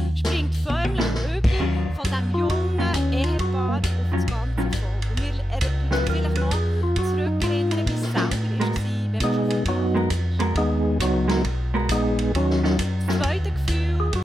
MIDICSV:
0, 0, Header, 1, 5, 480
1, 0, Start_track
1, 0, Key_signature, -6, "minor"
1, 0, Tempo, 448096
1, 1698, Time_signature, 4, 2, 24, 8
1, 15240, End_track
2, 0, Start_track
2, 0, Title_t, "Tonewheel organ"
2, 0, Program_c, 0, 16
2, 2509, Note_on_c, 0, 65, 83
2, 2662, Note_off_c, 0, 65, 0
2, 2684, Note_on_c, 0, 66, 90
2, 2978, Note_off_c, 0, 66, 0
2, 2993, Note_on_c, 0, 58, 53
2, 3145, Note_off_c, 0, 58, 0
2, 3167, Note_on_c, 0, 61, 68
2, 3460, Note_off_c, 0, 61, 0
2, 3467, Note_on_c, 0, 65, 79
2, 3622, Note_off_c, 0, 65, 0
2, 3646, Note_on_c, 0, 66, 70
2, 3940, Note_off_c, 0, 66, 0
2, 3949, Note_on_c, 0, 58, 77
2, 4044, Note_off_c, 0, 58, 0
2, 6350, Note_on_c, 0, 71, 81
2, 6504, Note_off_c, 0, 71, 0
2, 6530, Note_on_c, 0, 70, 78
2, 6822, Note_off_c, 0, 70, 0
2, 6828, Note_on_c, 0, 71, 84
2, 6983, Note_off_c, 0, 71, 0
2, 6998, Note_on_c, 0, 68, 71
2, 7296, Note_off_c, 0, 68, 0
2, 7318, Note_on_c, 0, 65, 77
2, 7468, Note_off_c, 0, 65, 0
2, 7483, Note_on_c, 0, 66, 83
2, 7779, Note_off_c, 0, 66, 0
2, 7785, Note_on_c, 0, 63, 73
2, 7941, Note_off_c, 0, 63, 0
2, 7967, Note_on_c, 0, 65, 77
2, 8261, Note_off_c, 0, 65, 0
2, 8268, Note_on_c, 0, 64, 80
2, 8423, Note_off_c, 0, 64, 0
2, 8444, Note_on_c, 0, 63, 70
2, 8626, Note_off_c, 0, 63, 0
2, 9893, Note_on_c, 0, 63, 62
2, 9894, Note_on_c, 0, 68, 84
2, 9896, Note_on_c, 0, 59, 59
2, 9897, Note_on_c, 0, 56, 61
2, 10325, Note_off_c, 0, 63, 0
2, 10325, Note_off_c, 0, 68, 0
2, 10326, Note_off_c, 0, 56, 0
2, 10326, Note_off_c, 0, 59, 0
2, 10372, Note_on_c, 0, 66, 69
2, 10374, Note_on_c, 0, 59, 54
2, 10375, Note_on_c, 0, 63, 56
2, 10378, Note_on_c, 0, 54, 58
2, 10804, Note_off_c, 0, 66, 0
2, 10805, Note_off_c, 0, 59, 0
2, 10805, Note_off_c, 0, 63, 0
2, 10807, Note_off_c, 0, 54, 0
2, 11327, Note_on_c, 0, 68, 76
2, 11330, Note_on_c, 0, 63, 67
2, 11332, Note_on_c, 0, 56, 73
2, 11332, Note_on_c, 0, 59, 65
2, 11760, Note_off_c, 0, 68, 0
2, 11762, Note_off_c, 0, 63, 0
2, 11763, Note_off_c, 0, 56, 0
2, 11763, Note_off_c, 0, 59, 0
2, 11802, Note_on_c, 0, 66, 76
2, 11804, Note_on_c, 0, 54, 62
2, 11805, Note_on_c, 0, 63, 61
2, 11807, Note_on_c, 0, 59, 66
2, 12237, Note_off_c, 0, 66, 0
2, 12238, Note_off_c, 0, 54, 0
2, 12239, Note_off_c, 0, 63, 0
2, 12240, Note_off_c, 0, 59, 0
2, 12764, Note_on_c, 0, 59, 70
2, 12766, Note_on_c, 0, 56, 65
2, 12767, Note_on_c, 0, 68, 79
2, 12769, Note_on_c, 0, 63, 69
2, 13198, Note_off_c, 0, 59, 0
2, 13199, Note_off_c, 0, 56, 0
2, 13199, Note_off_c, 0, 68, 0
2, 13201, Note_off_c, 0, 63, 0
2, 13235, Note_on_c, 0, 66, 63
2, 13239, Note_on_c, 0, 61, 59
2, 13241, Note_on_c, 0, 54, 54
2, 13245, Note_on_c, 0, 63, 55
2, 13673, Note_off_c, 0, 66, 0
2, 13675, Note_off_c, 0, 61, 0
2, 13676, Note_off_c, 0, 54, 0
2, 13678, Note_off_c, 0, 63, 0
2, 14996, Note_on_c, 0, 68, 73
2, 15142, Note_off_c, 0, 68, 0
2, 15164, Note_on_c, 0, 66, 72
2, 15240, Note_off_c, 0, 66, 0
2, 15240, End_track
3, 0, Start_track
3, 0, Title_t, "Hollow-body jazz guitar"
3, 0, Program_c, 1, 26
3, 1052, Note_on_c, 1, 56, 50
3, 1056, Note_on_c, 1, 59, 68
3, 1066, Note_on_c, 1, 62, 65
3, 1200, Note_off_c, 1, 56, 0
3, 1203, Note_off_c, 1, 59, 0
3, 1207, Note_off_c, 1, 62, 0
3, 1709, Note_on_c, 1, 51, 47
3, 1716, Note_on_c, 1, 54, 61
3, 1720, Note_on_c, 1, 61, 64
3, 1720, Note_on_c, 1, 65, 62
3, 1987, Note_off_c, 1, 51, 0
3, 1991, Note_off_c, 1, 54, 0
3, 1993, Note_off_c, 1, 61, 0
3, 1993, Note_off_c, 1, 65, 0
3, 2982, Note_on_c, 1, 51, 69
3, 2989, Note_on_c, 1, 61, 72
3, 2990, Note_on_c, 1, 54, 72
3, 2999, Note_on_c, 1, 65, 69
3, 3127, Note_off_c, 1, 51, 0
3, 3131, Note_off_c, 1, 54, 0
3, 3131, Note_off_c, 1, 61, 0
3, 3136, Note_off_c, 1, 65, 0
3, 4411, Note_on_c, 1, 51, 53
3, 4425, Note_on_c, 1, 54, 64
3, 4427, Note_on_c, 1, 65, 62
3, 4430, Note_on_c, 1, 61, 66
3, 4563, Note_off_c, 1, 51, 0
3, 4570, Note_off_c, 1, 54, 0
3, 4571, Note_off_c, 1, 65, 0
3, 4572, Note_off_c, 1, 61, 0
3, 4902, Note_on_c, 1, 51, 57
3, 4906, Note_on_c, 1, 54, 64
3, 4908, Note_on_c, 1, 61, 59
3, 4916, Note_on_c, 1, 65, 64
3, 5048, Note_off_c, 1, 51, 0
3, 5050, Note_off_c, 1, 54, 0
3, 5051, Note_off_c, 1, 61, 0
3, 5055, Note_off_c, 1, 65, 0
3, 6329, Note_on_c, 1, 51, 58
3, 6339, Note_on_c, 1, 61, 63
3, 6340, Note_on_c, 1, 54, 53
3, 6342, Note_on_c, 1, 65, 65
3, 6945, Note_off_c, 1, 51, 0
3, 6951, Note_off_c, 1, 54, 0
3, 6951, Note_off_c, 1, 61, 0
3, 6952, Note_off_c, 1, 65, 0
3, 8737, Note_on_c, 1, 51, 55
3, 8742, Note_on_c, 1, 54, 55
3, 8747, Note_on_c, 1, 61, 62
3, 8749, Note_on_c, 1, 65, 67
3, 8885, Note_off_c, 1, 51, 0
3, 8888, Note_off_c, 1, 54, 0
3, 8891, Note_off_c, 1, 61, 0
3, 8891, Note_off_c, 1, 65, 0
3, 9209, Note_on_c, 1, 56, 67
3, 9217, Note_on_c, 1, 59, 63
3, 9219, Note_on_c, 1, 66, 75
3, 9224, Note_on_c, 1, 70, 67
3, 9362, Note_off_c, 1, 56, 0
3, 9365, Note_off_c, 1, 59, 0
3, 9367, Note_off_c, 1, 66, 0
3, 9369, Note_off_c, 1, 70, 0
3, 10653, Note_on_c, 1, 56, 61
3, 10660, Note_on_c, 1, 59, 61
3, 10662, Note_on_c, 1, 66, 62
3, 10669, Note_on_c, 1, 70, 69
3, 10803, Note_off_c, 1, 56, 0
3, 10806, Note_off_c, 1, 59, 0
3, 10807, Note_off_c, 1, 66, 0
3, 10811, Note_off_c, 1, 70, 0
3, 11133, Note_on_c, 1, 56, 63
3, 11137, Note_on_c, 1, 59, 70
3, 11143, Note_on_c, 1, 66, 67
3, 11147, Note_on_c, 1, 70, 77
3, 11282, Note_off_c, 1, 56, 0
3, 11284, Note_off_c, 1, 59, 0
3, 11287, Note_off_c, 1, 66, 0
3, 11290, Note_off_c, 1, 70, 0
3, 12081, Note_on_c, 1, 56, 64
3, 12085, Note_on_c, 1, 59, 60
3, 12088, Note_on_c, 1, 66, 65
3, 12094, Note_on_c, 1, 70, 63
3, 12236, Note_off_c, 1, 56, 0
3, 12238, Note_off_c, 1, 59, 0
3, 12239, Note_off_c, 1, 66, 0
3, 12242, Note_off_c, 1, 70, 0
3, 12574, Note_on_c, 1, 56, 65
3, 12576, Note_on_c, 1, 59, 71
3, 12583, Note_on_c, 1, 66, 70
3, 12584, Note_on_c, 1, 70, 70
3, 12722, Note_off_c, 1, 56, 0
3, 12723, Note_off_c, 1, 59, 0
3, 12726, Note_off_c, 1, 66, 0
3, 12727, Note_off_c, 1, 70, 0
3, 13534, Note_on_c, 1, 51, 67
3, 13537, Note_on_c, 1, 54, 76
3, 13542, Note_on_c, 1, 61, 71
3, 13545, Note_on_c, 1, 65, 84
3, 13681, Note_off_c, 1, 51, 0
3, 13683, Note_off_c, 1, 54, 0
3, 13685, Note_off_c, 1, 61, 0
3, 13687, Note_off_c, 1, 65, 0
3, 14010, Note_on_c, 1, 51, 63
3, 14014, Note_on_c, 1, 54, 70
3, 14018, Note_on_c, 1, 61, 65
3, 14025, Note_on_c, 1, 65, 64
3, 14159, Note_off_c, 1, 51, 0
3, 14161, Note_off_c, 1, 54, 0
3, 14163, Note_off_c, 1, 61, 0
3, 14166, Note_off_c, 1, 65, 0
3, 15240, End_track
4, 0, Start_track
4, 0, Title_t, "Tonewheel organ"
4, 0, Program_c, 2, 16
4, 0, Note_on_c, 2, 39, 75
4, 698, Note_off_c, 2, 39, 0
4, 734, Note_on_c, 2, 34, 75
4, 1654, Note_off_c, 2, 34, 0
4, 1712, Note_on_c, 2, 39, 79
4, 1999, Note_off_c, 2, 39, 0
4, 2018, Note_on_c, 2, 39, 37
4, 2100, Note_off_c, 2, 39, 0
4, 2183, Note_on_c, 2, 42, 78
4, 2647, Note_off_c, 2, 42, 0
4, 2670, Note_on_c, 2, 41, 77
4, 3131, Note_off_c, 2, 41, 0
4, 3149, Note_on_c, 2, 39, 80
4, 3611, Note_off_c, 2, 39, 0
4, 3631, Note_on_c, 2, 42, 79
4, 4092, Note_off_c, 2, 42, 0
4, 4106, Note_on_c, 2, 41, 84
4, 4570, Note_off_c, 2, 41, 0
4, 4585, Note_on_c, 2, 34, 80
4, 5049, Note_off_c, 2, 34, 0
4, 5065, Note_on_c, 2, 32, 80
4, 5530, Note_off_c, 2, 32, 0
4, 5545, Note_on_c, 2, 30, 81
4, 6009, Note_off_c, 2, 30, 0
4, 6014, Note_on_c, 2, 37, 91
4, 6484, Note_off_c, 2, 37, 0
4, 6499, Note_on_c, 2, 39, 82
4, 6967, Note_off_c, 2, 39, 0
4, 6978, Note_on_c, 2, 41, 84
4, 7446, Note_off_c, 2, 41, 0
4, 7462, Note_on_c, 2, 42, 75
4, 7928, Note_off_c, 2, 42, 0
4, 7944, Note_on_c, 2, 44, 82
4, 8409, Note_off_c, 2, 44, 0
4, 8419, Note_on_c, 2, 46, 77
4, 8886, Note_off_c, 2, 46, 0
4, 8901, Note_on_c, 2, 45, 82
4, 9367, Note_off_c, 2, 45, 0
4, 9381, Note_on_c, 2, 44, 77
4, 9847, Note_off_c, 2, 44, 0
4, 9854, Note_on_c, 2, 47, 82
4, 10323, Note_off_c, 2, 47, 0
4, 10342, Note_on_c, 2, 42, 75
4, 10807, Note_off_c, 2, 42, 0
4, 10818, Note_on_c, 2, 41, 86
4, 11284, Note_off_c, 2, 41, 0
4, 11299, Note_on_c, 2, 39, 71
4, 11765, Note_off_c, 2, 39, 0
4, 11779, Note_on_c, 2, 37, 83
4, 12244, Note_off_c, 2, 37, 0
4, 12259, Note_on_c, 2, 35, 84
4, 12724, Note_off_c, 2, 35, 0
4, 12736, Note_on_c, 2, 34, 83
4, 13202, Note_off_c, 2, 34, 0
4, 13219, Note_on_c, 2, 39, 83
4, 13683, Note_off_c, 2, 39, 0
4, 13695, Note_on_c, 2, 42, 89
4, 14161, Note_off_c, 2, 42, 0
4, 14180, Note_on_c, 2, 41, 84
4, 14333, Note_off_c, 2, 41, 0
4, 14333, Note_on_c, 2, 39, 64
4, 14494, Note_off_c, 2, 39, 0
4, 14499, Note_on_c, 2, 37, 58
4, 14646, Note_off_c, 2, 37, 0
4, 14656, Note_on_c, 2, 39, 90
4, 15120, Note_off_c, 2, 39, 0
4, 15139, Note_on_c, 2, 42, 74
4, 15240, Note_off_c, 2, 42, 0
4, 15240, End_track
5, 0, Start_track
5, 0, Title_t, "Drums"
5, 263, Note_on_c, 9, 38, 65
5, 263, Note_on_c, 9, 42, 50
5, 371, Note_off_c, 9, 38, 0
5, 371, Note_off_c, 9, 42, 0
5, 582, Note_on_c, 9, 46, 37
5, 689, Note_off_c, 9, 46, 0
5, 745, Note_on_c, 9, 48, 39
5, 853, Note_off_c, 9, 48, 0
5, 906, Note_on_c, 9, 48, 53
5, 1013, Note_off_c, 9, 48, 0
5, 1065, Note_on_c, 9, 38, 77
5, 1173, Note_off_c, 9, 38, 0
5, 1226, Note_on_c, 9, 38, 46
5, 1333, Note_off_c, 9, 38, 0
5, 1545, Note_on_c, 9, 36, 75
5, 1545, Note_on_c, 9, 49, 71
5, 1652, Note_off_c, 9, 36, 0
5, 1652, Note_off_c, 9, 49, 0
5, 1710, Note_on_c, 9, 36, 20
5, 1817, Note_off_c, 9, 36, 0
5, 2189, Note_on_c, 9, 36, 21
5, 2192, Note_on_c, 9, 44, 61
5, 2192, Note_on_c, 9, 51, 63
5, 2297, Note_off_c, 9, 36, 0
5, 2299, Note_off_c, 9, 44, 0
5, 2299, Note_off_c, 9, 51, 0
5, 2670, Note_on_c, 9, 36, 20
5, 2674, Note_on_c, 9, 51, 56
5, 2777, Note_off_c, 9, 36, 0
5, 2781, Note_off_c, 9, 51, 0
5, 3149, Note_on_c, 9, 36, 16
5, 3149, Note_on_c, 9, 44, 49
5, 3149, Note_on_c, 9, 51, 67
5, 3256, Note_off_c, 9, 44, 0
5, 3256, Note_off_c, 9, 51, 0
5, 3257, Note_off_c, 9, 36, 0
5, 3468, Note_on_c, 9, 51, 43
5, 3575, Note_off_c, 9, 51, 0
5, 3629, Note_on_c, 9, 36, 18
5, 3632, Note_on_c, 9, 51, 49
5, 3736, Note_off_c, 9, 36, 0
5, 3739, Note_off_c, 9, 51, 0
5, 4108, Note_on_c, 9, 36, 23
5, 4109, Note_on_c, 9, 44, 55
5, 4109, Note_on_c, 9, 51, 65
5, 4215, Note_off_c, 9, 36, 0
5, 4216, Note_off_c, 9, 44, 0
5, 4216, Note_off_c, 9, 51, 0
5, 4582, Note_on_c, 9, 51, 54
5, 4585, Note_on_c, 9, 36, 21
5, 4689, Note_off_c, 9, 51, 0
5, 4692, Note_off_c, 9, 36, 0
5, 5062, Note_on_c, 9, 44, 54
5, 5062, Note_on_c, 9, 51, 61
5, 5065, Note_on_c, 9, 36, 17
5, 5169, Note_off_c, 9, 44, 0
5, 5169, Note_off_c, 9, 51, 0
5, 5172, Note_off_c, 9, 36, 0
5, 5378, Note_on_c, 9, 51, 47
5, 5486, Note_off_c, 9, 51, 0
5, 5539, Note_on_c, 9, 51, 56
5, 5541, Note_on_c, 9, 36, 21
5, 5647, Note_off_c, 9, 51, 0
5, 5648, Note_off_c, 9, 36, 0
5, 6009, Note_on_c, 9, 44, 48
5, 6009, Note_on_c, 9, 51, 73
5, 6018, Note_on_c, 9, 36, 19
5, 6116, Note_off_c, 9, 44, 0
5, 6116, Note_off_c, 9, 51, 0
5, 6125, Note_off_c, 9, 36, 0
5, 6330, Note_on_c, 9, 38, 43
5, 6437, Note_off_c, 9, 38, 0
5, 6497, Note_on_c, 9, 51, 54
5, 6498, Note_on_c, 9, 36, 22
5, 6604, Note_off_c, 9, 51, 0
5, 6605, Note_off_c, 9, 36, 0
5, 6807, Note_on_c, 9, 51, 47
5, 6914, Note_off_c, 9, 51, 0
5, 6975, Note_on_c, 9, 44, 47
5, 6975, Note_on_c, 9, 51, 65
5, 6979, Note_on_c, 9, 36, 16
5, 7082, Note_off_c, 9, 44, 0
5, 7082, Note_off_c, 9, 51, 0
5, 7086, Note_off_c, 9, 36, 0
5, 7455, Note_on_c, 9, 51, 55
5, 7459, Note_on_c, 9, 36, 23
5, 7563, Note_off_c, 9, 51, 0
5, 7566, Note_off_c, 9, 36, 0
5, 7942, Note_on_c, 9, 36, 21
5, 7942, Note_on_c, 9, 44, 52
5, 7942, Note_on_c, 9, 51, 67
5, 8049, Note_off_c, 9, 36, 0
5, 8049, Note_off_c, 9, 44, 0
5, 8049, Note_off_c, 9, 51, 0
5, 8259, Note_on_c, 9, 51, 51
5, 8366, Note_off_c, 9, 51, 0
5, 8425, Note_on_c, 9, 36, 24
5, 8431, Note_on_c, 9, 51, 59
5, 8532, Note_off_c, 9, 36, 0
5, 8538, Note_off_c, 9, 51, 0
5, 8589, Note_on_c, 9, 38, 26
5, 8696, Note_off_c, 9, 38, 0
5, 8744, Note_on_c, 9, 38, 45
5, 8851, Note_off_c, 9, 38, 0
5, 8903, Note_on_c, 9, 36, 22
5, 8904, Note_on_c, 9, 44, 48
5, 8904, Note_on_c, 9, 51, 72
5, 9010, Note_off_c, 9, 36, 0
5, 9011, Note_off_c, 9, 44, 0
5, 9011, Note_off_c, 9, 51, 0
5, 9225, Note_on_c, 9, 51, 46
5, 9332, Note_off_c, 9, 51, 0
5, 9382, Note_on_c, 9, 51, 51
5, 9383, Note_on_c, 9, 36, 21
5, 9489, Note_off_c, 9, 51, 0
5, 9490, Note_off_c, 9, 36, 0
5, 9857, Note_on_c, 9, 44, 53
5, 9857, Note_on_c, 9, 51, 68
5, 9860, Note_on_c, 9, 36, 23
5, 9965, Note_off_c, 9, 44, 0
5, 9965, Note_off_c, 9, 51, 0
5, 9967, Note_off_c, 9, 36, 0
5, 10180, Note_on_c, 9, 51, 50
5, 10288, Note_off_c, 9, 51, 0
5, 10341, Note_on_c, 9, 36, 20
5, 10342, Note_on_c, 9, 51, 56
5, 10448, Note_off_c, 9, 36, 0
5, 10449, Note_off_c, 9, 51, 0
5, 10821, Note_on_c, 9, 36, 18
5, 10821, Note_on_c, 9, 44, 58
5, 10821, Note_on_c, 9, 51, 64
5, 10928, Note_off_c, 9, 36, 0
5, 10928, Note_off_c, 9, 44, 0
5, 10928, Note_off_c, 9, 51, 0
5, 11139, Note_on_c, 9, 51, 50
5, 11246, Note_off_c, 9, 51, 0
5, 11302, Note_on_c, 9, 36, 21
5, 11306, Note_on_c, 9, 51, 54
5, 11409, Note_off_c, 9, 36, 0
5, 11414, Note_off_c, 9, 51, 0
5, 11781, Note_on_c, 9, 36, 25
5, 11786, Note_on_c, 9, 44, 68
5, 11786, Note_on_c, 9, 51, 74
5, 11888, Note_off_c, 9, 36, 0
5, 11893, Note_off_c, 9, 44, 0
5, 11893, Note_off_c, 9, 51, 0
5, 12098, Note_on_c, 9, 38, 45
5, 12098, Note_on_c, 9, 51, 48
5, 12205, Note_off_c, 9, 38, 0
5, 12205, Note_off_c, 9, 51, 0
5, 12259, Note_on_c, 9, 36, 20
5, 12260, Note_on_c, 9, 51, 57
5, 12366, Note_off_c, 9, 36, 0
5, 12368, Note_off_c, 9, 51, 0
5, 12737, Note_on_c, 9, 44, 59
5, 12737, Note_on_c, 9, 51, 72
5, 12739, Note_on_c, 9, 36, 21
5, 12844, Note_off_c, 9, 44, 0
5, 12844, Note_off_c, 9, 51, 0
5, 12847, Note_off_c, 9, 36, 0
5, 13054, Note_on_c, 9, 51, 49
5, 13161, Note_off_c, 9, 51, 0
5, 13221, Note_on_c, 9, 36, 17
5, 13227, Note_on_c, 9, 51, 56
5, 13328, Note_off_c, 9, 36, 0
5, 13334, Note_off_c, 9, 51, 0
5, 13391, Note_on_c, 9, 38, 30
5, 13498, Note_off_c, 9, 38, 0
5, 13541, Note_on_c, 9, 38, 44
5, 13648, Note_off_c, 9, 38, 0
5, 13699, Note_on_c, 9, 36, 23
5, 13699, Note_on_c, 9, 44, 64
5, 13699, Note_on_c, 9, 51, 72
5, 13806, Note_off_c, 9, 36, 0
5, 13806, Note_off_c, 9, 44, 0
5, 13806, Note_off_c, 9, 51, 0
5, 14016, Note_on_c, 9, 38, 47
5, 14123, Note_off_c, 9, 38, 0
5, 14177, Note_on_c, 9, 51, 65
5, 14180, Note_on_c, 9, 36, 22
5, 14284, Note_off_c, 9, 51, 0
5, 14287, Note_off_c, 9, 36, 0
5, 14649, Note_on_c, 9, 44, 50
5, 14649, Note_on_c, 9, 51, 66
5, 14657, Note_on_c, 9, 36, 25
5, 14757, Note_off_c, 9, 44, 0
5, 14757, Note_off_c, 9, 51, 0
5, 14764, Note_off_c, 9, 36, 0
5, 15134, Note_on_c, 9, 51, 55
5, 15137, Note_on_c, 9, 36, 21
5, 15240, Note_off_c, 9, 36, 0
5, 15240, Note_off_c, 9, 51, 0
5, 15240, End_track
0, 0, End_of_file